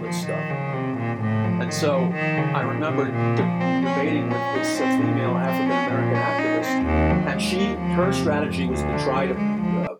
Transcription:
0.03 F3
0.25 D#3
0.50 C#3
0.74 C3
0.97 A#2
1.20 A2
1.44 F3
1.68 D#3
1.91 F3
2.13 D#3
2.38 C#3
2.62 A#2
2.85 C3
3.09 A#2
3.37 F3
3.61 C4
3.85 C#4
4.07 A#2
4.31 C#4
4.55 D#4
4.78 C4
5.01 A#2
5.25 F3
5.48 C4
5.69 C#4
5.92 A#2
6.15 C#4
6.39 D#4
6.63 C4
6.85 D#2
7.10 F#3
7.35 G#3
7.57 A#3
7.78 F3
8.01 C3
8.23 G#2
8.48 F2
8.69 D2
8.93 D3
9.15 F#3
9.37 G#3
9.60 F3
9.84 D3

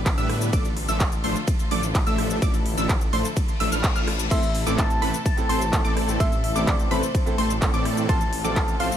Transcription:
Already playing: A1 D3 G3 B3 G4 B4
0.06 kick, clap, closed hi-hat, ride, shaker
0.18 A2 G3 B3 D4 B4 E5 E6, closed hi-hat, shaker
0.29 cross-stick, open hi-hat
0.41 closed hi-hat, shaker
0.53 A1 F3 A3 D4 F4 A4 D5 D6, kick, closed hi-hat, ride, shaker
0.65 closed hi-hat, shaker
0.77 open hi-hat
0.88 A1 F3 A3 D4 A4 E5 E6, closed hi-hat, shaker
1.00 kick, clap, closed hi-hat, ride, shaker
1.12 closed hi-hat, shaker
1.24 A1 F3 A3 D4 A4 C5 C6, open hi-hat
1.36 closed hi-hat, shaker
1.48 kick, closed hi-hat, ride, shaker
1.59 closed hi-hat, shaker
1.71 A1 F3 A3 D4 A4 D5 D6, open hi-hat
1.83 closed hi-hat, shaker
1.95 kick, clap, closed hi-hat, ride, shaker
2.07 A1 F3 A3 D4 A4 E5 E6, closed hi-hat, shaker
2.18 cross-stick, open hi-hat
2.30 closed hi-hat, shaker
2.42 A1 F3 A3 D4 E4 A4 D5 D6, kick, closed hi-hat, ride, shaker
2.54 closed hi-hat, shaker
2.66 open hi-hat
2.77 A1 F3 A3 D4 A4 E5 E6, closed hi-hat, shaker
2.89 kick, clap, closed hi-hat, ride, shaker
3.01 closed hi-hat, shaker
3.13 A1 F3 A3 D4 A4 C5 C6, open hi-hat
3.25 closed hi-hat, shaker
3.37 kick, closed hi-hat, ride, reverse cymbal, shaker
3.48 closed hi-hat, shaker
3.60 A1 F3 A3 D4 A4 E5 E6, open hi-hat
3.72 A1 F3 A3 D4 A4 F5 F6, closed hi-hat, shaker
3.84 kick, clap, closed hi-hat, ride, shaker
3.96 A1 F3 A3 D4 A4 F5 F6, closed hi-hat, shaker
4.08 cross-stick, open hi-hat
4.19 closed hi-hat, shaker
4.31 A1 A2 C3 E3 A3 C4 E4 A4 C5 E5 C6, kick, closed hi-hat, crash, ride, shaker
4.43 closed hi-hat, shaker
4.55 open hi-hat
4.66 A1 A2 E3 A3 C4 E4 A4 D5 D6, closed hi-hat, shaker
4.78 A5, kick, clap, closed hi-hat, ride, shaker
4.90 closed hi-hat, shaker
5.01 A1 A2 E3 A3 C4 E4 A4 B4 B5, open hi-hat
5.14 closed hi-hat, shaker
5.26 A5, kick, closed hi-hat, ride, shaker
5.37 A2 A3 C4 E4 A4, closed hi-hat, shaker
5.49 A1 E3 A3 C4 A4 C5 C6, open hi-hat
5.61 closed hi-hat, shaker
5.72 A2 A3 C4 E4 A4, kick, clap, closed hi-hat, ride, shaker
5.85 A1 E3 A3 C4 A4 D5 D6, closed hi-hat, shaker
5.97 cross-stick, open hi-hat
6.08 A2 A3 C4 E4 A4, closed hi-hat, shaker
6.20 A1 A2 E3 A3 C4 D4 E4 A4 C5 E5 C6, kick, closed hi-hat, ride, shaker
6.32 closed hi-hat, shaker
6.44 E5, open hi-hat
6.55 A1 A2 E3 A3 C4 E4 A4 D5 D6, closed hi-hat, shaker
6.67 D5, kick, clap, closed hi-hat, ride, shaker
6.79 closed hi-hat, shaker
6.90 A1 A2 E3 A3 C4 E4 A4 B4 C5 B5, open hi-hat
7.03 closed hi-hat, shaker
7.15 kick, closed hi-hat, ride, shaker
7.26 A2 A3 C4 E4 A4, closed hi-hat, shaker
7.38 A1 E3 A3 C4 A4 C5 C6, open hi-hat
7.50 closed hi-hat, shaker
7.61 A2 A3 C4 E4 A4, kick, clap, closed hi-hat, ride, shaker
7.74 A2 E3 A3 C4 A4 D5 D6, closed hi-hat, shaker
7.85 cross-stick, open hi-hat
7.97 A2 A3 C4 E4 A4, closed hi-hat, shaker
8.08 A1 A2 F3 A3 C4 F4 A4 C5 A5 C6, kick, closed hi-hat, ride, shaker
8.21 closed hi-hat, shaker
8.33 open hi-hat
8.44 A1 A2 F3 A3 C4 F4 A4 D5 D6, closed hi-hat, shaker
8.56 kick, clap, closed hi-hat, ride, shaker
8.68 closed hi-hat, shaker
8.79 A1 A2 F3 A3 C4 F4 A4 C5 F5 C6, open hi-hat
8.92 closed hi-hat, shaker

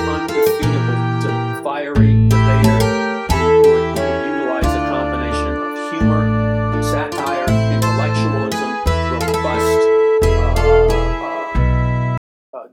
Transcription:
Already playing: E2 E4 G4 A#4
0.28 F4 A4
0.45 G4 A#4
0.61 A#2 E3 G4 A#4
1.28 E4 G4 A#4
1.95 A1 A3
2.31 E4 G4
2.61 A3 E4 G4 A4 C#5
2.80 G4 A#4
3.29 E2 E3 E4 A4
3.64 E4 G4
3.94 C#4 E4 G4 A4 C#5
4.61 D2 D3 D4 F4
5.31 D4 F4 A4
6.00 A1 A3
6.72 D4 F4 A4
7.11 D4 F4
7.18 E4 G4
7.26 D4 F4
7.47 A1 A3 C4 E4
7.81 A4 C5
8.16 A3 C4 E4
8.51 G#4 B4
8.86 E2 E3 E4 B4
9.20 F4 A4
9.27 E4 G#4
9.33 E4 A4
9.53 E4 A4 C5
10.21 E1 B2 E4 G#4
10.55 F4 A4
10.88 E4 G#4 B4
11.55 B1 B2

